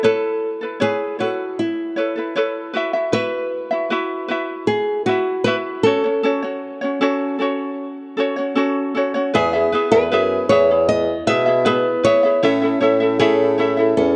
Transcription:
0.03 E4 A4 B4 C#5
0.61 E4 A4 B4
0.80 E4 G#4 B4 C#5
1.19 E4 F#4 A4 B4 C#5
1.59 E4
1.96 E4 A4 B4 C#5
2.16 E4 A4 B4
2.36 E4 A4 B4 C#5
2.74 E4 F#4 B4 E5
2.93 E4 F#4 E5
3.12 E4 F#4 B4 E5
3.71 E4 F#4 E5
3.90 E4 F#4 B4 E5
4.28 E4 F#4 B4 E5
4.67 G#4
5.06 E4 F#4 B4 E5
5.44 E4 F#4 B4 E5
5.83 C#4 F#4 A4 C#5
6.04 C#4 C#5
6.23 C#4 F#4 A4 C#5
6.42 C#4 F#4 C#5
6.81 C#4 F#4 C#5
7.01 C#4 F#4 A4 C#5
7.39 C#4 F#4 A4 C#5
8.17 C#4 F#4 A4 C#5
8.36 C#4 F#4 C#5
8.55 C#4 F#4 A4 C#5
8.95 C#4 F#4 A4 C#5
9.14 C#4 F#4 C#5
9.34 E2 B3 E4 G#4 B4 E5
9.53 E4 G#4 E5
9.72 B3 E4 G#4 B4 E5
9.91 E2 E4 G#4 B4 E5
10.11 F#2 E4 G#4 B4 E5
10.49 E2 E4 G#4 B4 C#5 E5
10.71 E4 G#4
10.89 B3 D#5
11.27 B2 E4 G#4 B4 E5
11.46 E4 G#4 E5
11.65 B3 E4 G#4 B4 E5
12.03 E4 G#4 B4 C#5 E5
12.23 E4 G#4 E5
12.43 A2 C#4 E4 A4 C#5 E5
12.62 E4 A4 E5
12.81 A2 C#4 E4 A4 C#5 E5
13.00 E4 A4 E5
13.19 E4 G#4 A4 C#5 E5
13.58 E4 A4 C#5 E5
13.77 E4 A4 E5
13.97 E2 C#4 A4

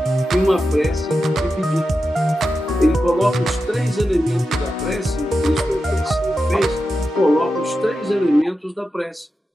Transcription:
Already playing: C3 C4 D#4 G4 D#5
0.05 C3, open hi-hat, shaker
0.18 closed hi-hat, shaker
0.31 C2 G3 C4 D#4 G4, kick, clap, closed hi-hat, shaker
0.45 closed hi-hat, shaker
0.58 D2, open hi-hat, shaker
0.71 closed hi-hat, shaker
0.84 D#2 D#3 G3 A#3 D#4 G4 A#4, kick, closed hi-hat, shaker
0.98 closed hi-hat, shaker
1.11 D#3 A#4, open hi-hat, shaker
1.24 D#3, clap, closed hi-hat, shaker
1.37 D#2 D5, kick, clap, closed hi-hat, shaker
1.51 closed hi-hat, shaker
1.63 D#3 D#5, open hi-hat, shaker
1.76 closed hi-hat, shaker
1.90 D#2, kick, closed hi-hat, shaker
2.03 D#2, closed hi-hat, shaker
2.15 D#3 F5, open hi-hat, shaker
2.29 closed hi-hat, shaker
2.42 D#2 G3 A#3 D#4 G4 D#5, kick, clap, closed hi-hat, shaker
2.55 closed hi-hat, shaker
2.68 B1 F#3 B3 D#4 F#4 C#5, open hi-hat, shaker
2.81 closed hi-hat, shaker
2.94 B4, kick, closed hi-hat, shaker
3.08 closed hi-hat, shaker
3.21 B2, open hi-hat, shaker
3.34 B2, clap, closed hi-hat, shaker
3.47 B1, kick, clap, closed hi-hat, shaker
3.61 closed hi-hat, shaker
3.74 B2, open hi-hat, shaker
3.87 closed hi-hat, shaker
4.00 B1, kick, closed hi-hat, shaker
4.13 B1, closed hi-hat, shaker
4.26 B2, open hi-hat, shaker
4.39 closed hi-hat, shaker
4.52 B1 F#3 B3 D#4 F#4, kick, clap, closed hi-hat, shaker
4.66 closed hi-hat, shaker
4.79 D1, open hi-hat, shaker
4.92 closed hi-hat, shaker
5.05 D#1 D#3 G3 A#3 D#4 G4 A#4, kick, closed hi-hat, shaker
5.19 closed hi-hat, shaker
5.32 D#2 A#4, open hi-hat, shaker
5.45 D#2, clap, closed hi-hat, shaker
5.58 D#1 A#4, kick, clap, closed hi-hat, shaker
5.71 closed hi-hat, shaker
5.84 D#2 F5, open hi-hat, shaker
5.97 closed hi-hat, shaker
6.11 D#1 D#5, kick, closed hi-hat, shaker
6.24 D#1, closed hi-hat, shaker
6.37 D#2 C5, open hi-hat, shaker
6.50 closed hi-hat, shaker
6.63 D#1 G3 A#3 D#4 G4 A#4, kick, clap, closed hi-hat, shaker
6.76 closed hi-hat, shaker
6.90 B1, open hi-hat, shaker
7.03 closed hi-hat, shaker
7.15 C3 G3 C4 D#4 G4 A#4
7.55 C5

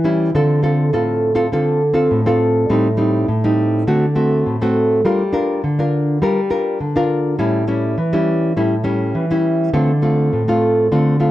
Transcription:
Already playing: E3
0.04 G3 C#4 E4
0.35 D3 C4 F4 A4
0.63 C4 F4 A4
0.93 A2 C4 F4 A4
1.35 C4 F4 A4
1.52 D3 C4 F4 A4
1.94 C4 F4 A4
2.11 A2
2.26 C4 F4 A4
2.70 A2 G3 C4 D#4
2.97 G3 C4 D#4
3.28 A2
3.44 G3 C4 D#4
3.87 D3 A3 C4 F#4
4.16 A3 C4 F#4
4.46 A2
4.62 A3 C4 F#4
5.05 G3 D4 F4 A#4
5.33 D4 F4 A#4
5.64 D3
5.79 D4 F4 A#4
6.22 G3 D4 F4 A#4
6.50 D4 F4 A#4
6.80 D3
6.96 D4 F4 A#4
7.39 A2 G3 C#4 E4
7.67 G3 C#4 E4
7.98 E3
8.13 G3 C#4 E4
8.56 A2 G3 C#4 E4
8.84 G3 C#4 E4
9.15 E3
9.31 G3 C#4 E4
9.74 D3 A3 C4 F4
10.02 A3 C4 F4
10.33 A2
10.48 A3 C4 F4
10.92 D3 A3 C4 F4
11.20 A3 C4 F4

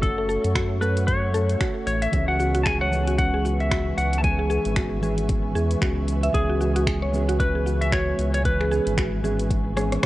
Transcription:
Already playing: F#1 A4 C#5 E5 C#6
0.01 A3 C#4 F#4 A4, kick, closed hi-hat, shaker
0.18 A4
0.29 A4, shaker
0.44 F#2, closed hi-hat, shaker
0.55 F#4, finger snap, kick, closed hi-hat, shaker
0.81 A3 C#4 F#4 A4 B4, shaker
0.97 closed hi-hat, shaker
1.07 C#5, kick, closed hi-hat, shaker
1.32 A3 C#4 A4, closed hi-hat, shaker
1.36 F#4
1.49 closed hi-hat, shaker
1.61 F#4, finger snap, kick, closed hi-hat, shaker
1.87 A1 C#5, closed hi-hat, shaker
2.02 E5, closed hi-hat, shaker
2.11 C#2 E3 G#3 B3 C#4 B4 G#5, kick, closed hi-hat, shaker
2.15 G#4
2.28 F#4 F#5
2.40 F#4, shaker
2.55 F#4, closed hi-hat, shaker
2.63 G#4 G#5 A5, finger snap, kick, closed hi-hat, shaker
2.81 C#5 F#5
2.90 E3 G#3 B3 C#4 G#4, shaker
3.07 F#4, closed hi-hat, shaker
3.18 C#4 F#5, kick, closed hi-hat, shaker
3.34 G#4
3.45 F#4, shaker
3.60 E5, closed hi-hat, shaker
3.71 F#4, finger snap, kick, closed hi-hat, shaker
3.98 C#2 F#5, closed hi-hat, shaker
4.13 closed hi-hat, shaker
4.18 A5
4.22 E3 G#3 B3 C#4 G#4 G#5, kick, closed hi-hat, shaker
4.39 G#4
4.50 G#4, shaker
4.65 G#1, closed hi-hat, shaker
4.76 F#4, finger snap, kick, closed hi-hat, shaker
5.01 E3 G#3 B3 C#4 G#4, shaker
5.18 closed hi-hat, shaker
5.29 kick, closed hi-hat, shaker
5.55 E2 G#4, shaker
5.71 closed hi-hat, shaker
5.82 C#2 F#4, finger snap, kick, closed hi-hat, shaker
6.08 closed hi-hat, shaker
6.23 E5, closed hi-hat, shaker
6.32 C#2 E3 G#3 B3 C#4 G#4, kick, closed hi-hat, shaker
6.50 F#4
6.61 F#4, shaker
6.76 F#4, closed hi-hat, shaker
6.87 G#4, finger snap, kick, closed hi-hat, shaker
7.02 C#5
7.11 E3 G#3 B3 C#4 G#4, shaker
7.29 F#4, closed hi-hat, shaker
7.40 C#4 B4, kick, closed hi-hat, shaker
7.55 G#4
7.66 F#4, shaker
7.81 E5, closed hi-hat, shaker
7.92 F#4 C#5, finger snap, kick, closed hi-hat, shaker
8.19 C#2, closed hi-hat, shaker
8.34 C#5, closed hi-hat, shaker
8.43 E3 G#3 B3 C#4 G#4 B4, kick, closed hi-hat, shaker
8.60 G#4, finger snap
8.71 G#4, shaker
8.87 G#1, closed hi-hat, shaker
8.98 F#4, finger snap, kick, closed hi-hat, shaker
9.23 E3 G#3 B3 C#4 G#4, shaker
9.39 closed hi-hat, shaker
9.50 kick, closed hi-hat, shaker
9.75 E3 G#3 B3 C#4 G#4, cross-stick, closed hi-hat, shaker
9.92 cross-stick, closed hi-hat, shaker

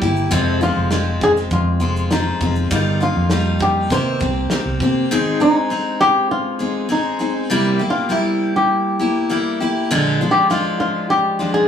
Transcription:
0.02 G1 A#3 E4 G4, kick, shaker
0.16 shaker
0.31 F1 F2 C3 F3 G#3 C4 F4, kick, shaker
0.61 F3 G#3 C4 F4, shaker
0.76 F1
0.91 F3 G#3 C4 F4, snare, shaker
1.21 G#4, kick, shaker
1.37 snare, shaker
1.51 F2 F4, kick, shaker
1.80 F1 F3 G#3 C4 F4, shaker
1.96 shaker
2.10 F3 G#3 C4 D#4 F4, snare, shaker
2.40 F1 F3 G#3 C4 F4, kick, shaker
2.56 shaker
2.71 G1 G3 A#3 D#4 F4, kick, shaker
3.00 A#3 D#4 F4, shaker
3.16 F2
3.30 G3 A#3 D#4 F4, snare, shaker
3.59 G4, kick, shaker
3.90 C3 D#3 A#3 C4 G4 C5, kick, shaker
4.20 C2 A#3 C4 G4, kick, shaker
4.50 D#3 A#3 C4 G4, snare, shaker
4.65 C2
4.80 C3 A#3 C4 G4, kick, shaker
5.11 G#2 D#3 G#3 C4 D#4 G#4
5.40 G#3 C4 D#4 G#4
5.70 G#3 C4 D#4
6.01 G4
6.31 F4
6.59 G#3 C4 D#4 G#4
6.89 G#3 C4 D#4 G#4
7.19 G#3 C4 D#4 G#4
7.50 C3 G3 A#3 E4 G4
7.79 A#3 E4 G4
7.90 F4
8.09 G3 A#3 E4 G4
8.56 G4
8.99 A#3 E4 G4
9.30 G3 A#3 E4 G4
9.60 A#3 E4 G4
9.91 A#2 D3 F3 G#3 D4 F4
10.21 F3 G#3 D4 F4
10.31 G4
10.50 F3 G#3 D4 F4
10.80 F4
11.10 G4
11.39 F3 G#3 D4 F4
11.54 G#4

